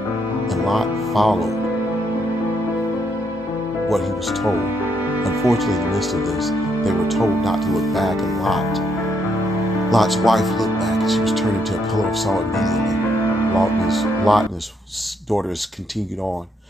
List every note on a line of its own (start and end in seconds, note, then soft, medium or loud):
0.00 0.11 G2 soft
0.00 0.12 C4 soft
0.00 0.11 E4 soft
0.00 0.12 D5 soft
0.06 2.13 A2 soft
0.06 4.29 A3 soft
0.06 1.14 B3 medium
0.06 4.25 E4 soft
0.06 4.29 B4 soft
0.31 0.75 C3 soft
0.59 0.84 E4 soft
0.59 0.84 B4 soft
0.85 1.70 E3 soft
1.13 3.23 A3 soft
1.38 1.81 C4 soft
1.63 1.88 E4 soft
1.63 1.88 B4 soft
1.87 2.32 E3 soft
2.15 2.59 C4 soft
2.41 2.85 E3 soft
2.67 2.93 E4 soft
2.67 2.93 B4 soft
2.93 3.80 C4 soft
3.47 3.91 E3 soft
3.75 3.99 E4 soft
3.75 3.99 B4 soft
4.01 4.28 C4 soft
4.27 6.33 G2 medium
4.27 6.33 B3 medium
4.31 8.43 A3 soft
4.31 8.47 D4 soft
4.31 8.44 D5 soft
4.54 4.97 D4 soft
4.80 5.04 G4 soft
4.80 5.05 A4 soft
5.06 5.90 D3 soft
5.58 6.01 D4 soft
5.85 6.09 G4 soft
5.85 6.09 A4 soft
6.13 6.54 D3 soft
6.38 7.96 A3 medium
6.38 6.80 D4 soft
6.64 7.06 D3 soft
6.89 7.13 G4 soft
6.89 7.13 A4 soft
7.16 7.99 D4 soft
7.67 8.09 D3 soft
7.94 8.46 G3 medium
7.94 8.18 G4 soft
7.94 8.18 A4 soft
8.18 8.45 D4 soft
8.45 10.47 D2 medium
8.45 10.53 F#3 medium
8.45 12.49 A3 soft
8.45 12.51 E4 medium
8.45 12.50 D5 soft
8.71 9.13 D4 soft
8.97 9.20 E4 soft
8.97 9.20 A4 soft
9.24 10.05 A2 soft
9.75 10.15 D4 soft
10.00 10.23 E4 soft
10.00 10.23 A4 soft
10.24 10.65 A2 soft
10.49 12.04 A3 medium
10.49 10.91 D4 soft
10.75 11.17 A2 soft
11.00 11.24 E4 soft
11.00 11.24 A4 soft
11.27 12.08 D4 soft
11.78 12.18 A2 soft
12.04 12.26 E4 soft
12.04 12.26 A4 soft
12.29 12.54 D4 soft
12.51 14.47 C2 medium
12.51 14.47 A3 medium
12.51 14.47 C4 medium
12.51 14.47 E4 soft
12.51 14.47 D5 medium
12.79 13.19 D4 soft
13.03 13.26 E4 soft
13.03 13.27 C5 soft
13.29 14.11 G2 soft
13.79 14.21 D4 soft
14.04 14.28 E4 soft
14.04 14.28 C5 soft
14.29 14.47 G2 soft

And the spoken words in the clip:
And Lot followed what he was told. Unfortunately, in the midst of this, they were told not to look back, and Lot, Lot's wife looked back, and she was turned into a pillar of salt immediately. Lot and his, Lot and his daughters continued on,